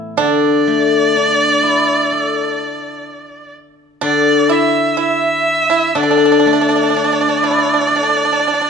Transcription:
Already playing: A2 E3 A3 B3 E4
0.17 D3 D4 D5
0.67 A3
1.16 D4
1.63 E4
2.12 A4
4.01 D3 D4 D5
4.49 E4 E5
4.97 E4 E5
5.70 E4
5.95 D3 D4 D5
6.03 D4
6.11 D4
6.17 D4
6.25 D4
6.32 D4
6.40 D4
6.46 A3 D4
6.53 D4
6.61 D4
6.69 D4
6.76 D4
6.83 D4
6.90 D4
6.94 D4
7.04 D4
7.12 D4
7.21 D4
7.29 D4
7.37 D4
7.42 D4 E4
7.51 D4
7.58 D4
7.65 D4
7.74 D4
7.81 D4
7.87 D4 A4
7.96 D4
8.03 D4
8.09 D4
8.17 D4
8.25 D4
8.33 D4
8.40 D4
8.47 D4
8.54 D4
8.61 D4

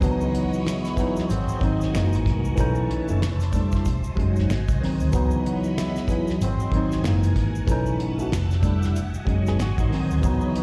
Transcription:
Already playing: D#5
0.00 C#2 E3 F#3 B3 C#5 B5, kick, closed hi-hat, shaker
0.05 D4
0.11 D#4
0.20 E3 G#3 C#4, shaker
0.34 B3 D#4 F#4, closed hi-hat
0.53 shaker
0.65 G#3 B3 E4, finger snap, snare, closed hi-hat, shaker
0.85 snare, closed hi-hat, shaker
0.95 E3 F#3 B3, kick, closed hi-hat, shaker
1.00 D#4
1.16 snare, shaker
1.29 G#1 F#3 G#3 C4 F#4 C5 D#5 G#5, closed hi-hat, shaker
1.48 muted fingered electric bass stroke, shaker
1.59 G#1 D#3 F#3 C4, kick, closed hi-hat
1.64 D#4
1.81 snare, shaker
1.92 F#1 E3 G#3 A#3 A#4 F#5, finger snap, snare, closed hi-hat, shaker
1.97 D#4
2.13 G#1, closed hi-hat, shaker
2.26 C2, kick, snare, closed hi-hat
2.45 shaker
2.55 B1 E3 A3 C#4 B4 C#5 A5, kick, closed hi-hat, shaker
2.60 D#4
2.75 shaker
2.91 closed hi-hat
3.07 F#1 E3 A3 C#4, shaker
3.12 E4
3.21 F1 G4 C5 E5, finger snap, snare, closed hi-hat, shaker
3.40 snare, closed hi-hat, shaker
3.52 G3 A3 D4, kick, closed hi-hat, shaker
3.57 E4
3.72 kick, snare, shaker
3.85 E1 F#4 D#5 G#5, kick, closed hi-hat, shaker
4.04 muted fingered electric bass stroke, shaker
4.16 F#1 F#3 G#3 C#4, kick, closed hi-hat
4.21 D#4
4.36 snare, shaker
4.49 G#1 C5, finger snap, snare, closed hi-hat, shaker
4.68 C2, kick, closed hi-hat, shaker
4.80 D#3 F#3 C4, snare, open hi-hat
4.85 D#4
5.00 D2, shaker
5.11 C#2 E3 F#3 B3 C#5 B5, kick, closed hi-hat, shaker
5.16 D#4
5.31 E3 G#3 C#4, shaker
5.45 B3 D#4 F#4, closed hi-hat
5.64 shaker
5.77 G#3 B3 E4, finger snap, snare, closed hi-hat, shaker
5.96 snare, shaker
6.08 E3 F#3 B3, kick, closed hi-hat, shaker
6.12 E4
6.28 snare, shaker
6.40 G#1 F#3 G#3 C4 F#4 C5 G#5, closed hi-hat, shaker
6.60 muted fingered electric bass stroke, shaker
6.72 G#1 D#3 F#3 C4, kick, closed hi-hat
6.76 D#4
6.91 snare, shaker
7.03 F#1 E3 G#3 A#3 A#4 F#5, finger snap, snare, closed hi-hat, shaker
7.08 D#4
7.23 closed hi-hat, shaker
7.36 G#1, kick, snare, closed hi-hat
7.55 shaker
7.67 B1 E3 A3 C#4 B4 F#5 A5, kick, closed hi-hat, shaker
7.72 D#4
7.86 shaker
8.00 closed hi-hat
8.17 E3 A3 C#4, shaker
8.22 F#4
8.31 F1 G4 E5, finger snap, snare, closed hi-hat, shaker
8.51 snare, shaker
8.62 G3 A3 D4, kick, closed hi-hat, shaker
8.67 E4
8.83 snare, shaker
8.95 E1 F#4 D#5 G#5, closed hi-hat, shaker
9.14 muted fingered electric bass stroke, shaker
9.25 F#1 F#3 G#3 C#4, kick, closed hi-hat
9.30 D#4
9.46 B3 G#4, snare, shaker
9.59 G#1 F#4 C5, finger snap, snare, closed hi-hat, shaker
9.78 A1 F#3 D#4, kick, closed hi-hat, shaker
9.89 D#3 F#3 C4, snare, open hi-hat
9.94 D#4
10.11 D2, shaker
10.21 C#2 E3 F#3 B3 C#5 B5, kick, closed hi-hat, shaker
10.26 D#4
10.41 E3 G#3 C#4, shaker
10.55 B3 D#4 F#4, closed hi-hat

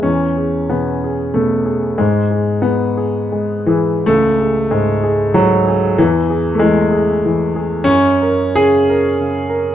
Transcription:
0.03 E2 C#4
0.37 G#4
0.70 B2 B3
1.04 G#4
1.34 B2 A3
1.65 G#4
1.98 G#2 G#3
2.31 G#4
2.62 G#3 B3
2.97 G#4
3.32 G#3
3.66 E3 G#4
4.06 C#2 A3
4.40 G#4
4.71 G#2 G#3
5.03 G#4
5.34 G#2 F#3
5.68 G#4
5.98 E2 E3
6.30 G#4
6.55 A3
6.59 E3 G#3
6.92 G#4
7.25 E3
7.56 G#4
7.84 F#2 C#4
8.22 A#4
8.55 C#3 G#4
8.89 A#4
9.20 C#3
9.49 A#4

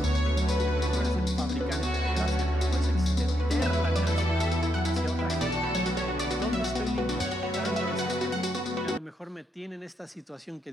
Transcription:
0.04 D2 B3 C#5, tambourine
0.15 tambourine
0.26 D3 A3 C#4 F#4 B4
0.37 D3 F#3 A3 C#4 F#4, tambourine
0.49 D3 A3 C#4 F#4 B4, tambourine
0.60 D3 A3 C#4 F#4, tambourine
0.71 D3 A3 C#4 F#4
0.82 F#4, tambourine
0.93 B3, tambourine
1.04 B3, tambourine
1.16 F#3
1.27 tambourine
1.38 B3, tambourine
1.49 D3 A3 B3 C#4 F#4, tambourine
1.61 B4
1.72 D3 A3 C#4 D4 F#4, tambourine
1.83 B3 F#4, tambourine
1.94 tambourine
2.05 D3 A3 C#4 F#4 B4
2.16 D3 F#3 A3 C#4 F#4, tambourine
2.27 D3 A3 C#4 F#4 B4, tambourine
2.39 D3 A3 C#4 F#4, tambourine
2.50 D3 A3 C#4 F#4
2.61 F#4, tambourine
2.72 B3, tambourine
2.84 B3, tambourine
2.95 F#3
3.06 tambourine
3.17 B3, tambourine
3.28 D3 A3 B3 C#4 F#4, tambourine
3.40 B4
3.51 D3 A3 C#4 D4 F#4, tambourine
3.62 E2 B3 B4 E5, tambourine
3.73 E4, tambourine
3.84 E3 G3 B3 E4 G4 B4
3.96 E3 F#3 G3 B3 G4 D5, tambourine
4.07 E3 G3 B3 E4 G4 A4 B4, tambourine
4.18 E3 G3 B3 F#4 G4 D5, tambourine
4.29 E3 G3 B3 E4 G4
4.40 F#4 E5, tambourine
4.52 B3 E4, tambourine
4.63 B3 E4, tambourine
4.74 F#3 F#5
4.85 E4, tambourine
4.96 B3 E4, tambourine
5.08 E3 G3 B3 G4, tambourine
5.19 E4 B4
5.30 E3 G3 B3 D4 E4 G4, tambourine
5.41 B1 B3 A4 D5, tambourine
5.52 F#4, tambourine
5.63 D3 A3 B3 F#4 B4
5.75 D3 F#3 A3 B3 F#4 C#5, tambourine
5.86 D3 A3 B3 F#4 B4, tambourine
5.97 D3 A3 B3 F#4 C#5, tambourine
6.08 D3 A3 B3 F#4
6.19 F#4 D5, tambourine
6.31 B3 F#4, tambourine
6.42 B3 F#4, tambourine
6.53 F#3 E5
6.64 F#4, tambourine
6.75 B3 F#4, tambourine
6.87 D3 A3 B3 F#4, tambourine
6.98 F#4 B4
7.09 D3 A3 B3 D4 F#4, tambourine
7.20 F#2 B3 C#5 F#5, tambourine
7.31 F#4, tambourine
7.42 C#3 F#3 A3 F#4 B4
7.54 C#3 F#3 A3 F#4 E5, tambourine
7.65 C#3 F#3 A3 F#4 B4, tambourine
7.76 C#3 F#3 A3 F#4 E5, tambourine
7.87 C#3 F#3 A3 F#4
7.99 F#4 F#5, tambourine
8.10 B3 F#4, tambourine
8.21 B3 F#4, tambourine
8.32 F#3 F#5
8.43 F#4, tambourine
8.55 B3 F#4, tambourine
8.66 C#3 F#3 A3 B3 F#4, tambourine
8.77 F#4 B4
8.88 C#3 F#3 A3 C#4 F#4, tambourine

